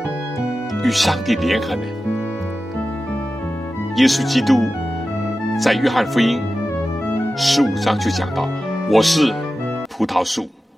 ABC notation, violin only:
X:1
M:3/4
L:1/16
Q:1/4=92
K:A
V:1 name="Violin"
g2 f2 e2 d2 c2 B2 | B4 A6 b a | g f g2 f2 e2 a g f2 | e3 d c d e f ^e2 g f |
g f e2 d2 c2 f d e2 |]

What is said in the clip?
与上帝联合呢？耶稣基督在约翰福音十五章就讲到：“我是葡萄树，